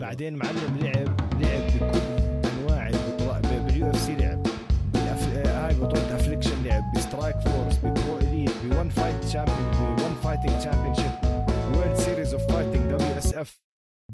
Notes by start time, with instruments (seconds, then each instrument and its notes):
0.43 snare
0.56 snare
0.68 high tom
0.81 high tom
0.94 mid tom
1.06 mid tom
1.19 floor tom
1.32 floor tom
1.42 fingered electric bass B1, reed electric piano B2 B3 A4 D#5, kick, snare, crash, tambourine
1.56 closed hi-hat
1.69 kick, closed hi-hat
1.80 fingered electric bass B1, reed electric piano B3 A4 D#5
1.93 snare, closed hi-hat, tambourine
2.18 fingered electric bass A1, kick, closed hi-hat
2.32 fingered electric bass C#2
2.43 snare, closed hi-hat, tambourine
2.56 muted fingered electric bass stroke
2.69 fingered electric bass B1, kick, closed hi-hat
2.93 reed electric piano B3 A4 D#5, snare, closed hi-hat, tambourine
3.06 closed hi-hat
3.19 fingered electric bass G#1, snare, closed hi-hat
3.31 fingered electric bass G#1
3.43 fingered electric bass A1, reed electric piano A2 C#4 A4 F#5, kick, snare, closed hi-hat, tambourine
3.69 kick, closed hi-hat
3.81 fingered electric bass A1, reed electric piano C#4 A4 F#5
3.93 snare, closed hi-hat, tambourine
4.19 fingered electric bass G#1, kick, closed hi-hat
4.32 fingered electric bass F#1
4.45 snare, closed hi-hat, tambourine
4.57 muted fingered electric bass stroke
4.70 fingered electric bass F#1, kick, closed hi-hat
4.93 fingered electric bass A1, reed electric piano C#4 A4 F#5, snare, closed hi-hat, tambourine
5.07 closed hi-hat
5.20 fingered electric bass A1, snare, closed hi-hat
5.44 fingered electric bass B1, reed electric piano B2 B3 A4 D#5, kick, snare, closed hi-hat, tambourine
5.70 kick, closed hi-hat
5.82 fingered electric bass B1, reed electric piano B3 A4 D#5
5.95 snare, closed hi-hat, tambourine
6.20 fingered electric bass A1, kick, closed hi-hat
6.33 fingered electric bass C#2
6.45 snare, closed hi-hat, tambourine
6.70 fingered electric bass B1, reed electric piano G#5, kick, closed hi-hat
6.95 reed electric piano F#5, snare, closed hi-hat, tambourine
7.21 fingered electric bass G#1, reed electric piano D#5, closed hi-hat
7.34 fingered electric bass G#1
7.45 fingered electric bass A1, reed electric piano A2 C#4 A4 F#5, kick, snare, closed hi-hat, tambourine
7.71 kick, closed hi-hat
7.83 fingered electric bass A1, reed electric piano C#4 A4 F#5
7.96 snare, closed hi-hat, tambourine
8.21 fingered electric bass G#1, kick, closed hi-hat
8.35 fingered electric bass F#1
8.47 snare, closed hi-hat, tambourine
8.60 muted fingered electric bass stroke
8.71 fingered electric bass F#1, horn section F#3 A3 C#4 F#4, kick, closed hi-hat
8.96 fingered electric bass A1, horn section F#3 A3 C#4 F#4, reed electric piano C#4 A4 F#5, vibraphone F#5, snare, closed hi-hat, tambourine
9.10 closed hi-hat
9.22 fingered electric bass A1, closed hi-hat
9.47 fingered electric bass B1, reed electric piano B2 B3 A4 D#5, horn section F#3 B3 D#4 F#4, vibraphone G#5, kick, snare, closed hi-hat, tambourine
9.59 closed hi-hat
9.73 kick, closed hi-hat
9.98 snare, closed hi-hat, tambourine
10.11 muted fingered electric bass stroke
10.23 fingered electric bass B1, vibraphone F#5, closed hi-hat
10.47 reed electric piano B3 A4 D5, kick, snare, closed hi-hat, tambourine
10.54 reed electric piano D#5
10.71 fingered electric bass A1, horn section B3 D#4 F#4 B4, kick, closed hi-hat
10.86 fingered electric bass C#2
10.98 fingered electric bass B1, vibraphone F#5, snare, closed hi-hat, tambourine
11.22 fingered electric bass F#1, reed electric piano B3 A4 D#5, kick, snare, closed hi-hat
11.37 fingered electric bass G#1
11.47 fingered electric bass A1, reed electric piano A2 A3 F#4 C#5, horn section A3 E4 F#4 A4, vibraphone D#5, kick, snare, closed hi-hat, tambourine
11.61 closed hi-hat
11.66 vibraphone C5
11.73 vibraphone C#5, kick, closed hi-hat
11.86 fingered electric bass A1
11.98 snare, closed hi-hat, tambourine
12.23 fingered electric bass B1, closed hi-hat
12.36 fingered electric bass A1
12.48 fingered electric bass A2, reed electric piano A3 F#4 C#5, kick, snare, closed hi-hat, tambourine
12.73 fingered electric bass E2, horn section F#3 A3 C#4 F#4, kick, closed hi-hat
12.99 vibraphone F#5, snare, closed hi-hat, tambourine
13.24 fingered electric bass A1, reed electric piano A3 F#4 C#5, kick, closed hi-hat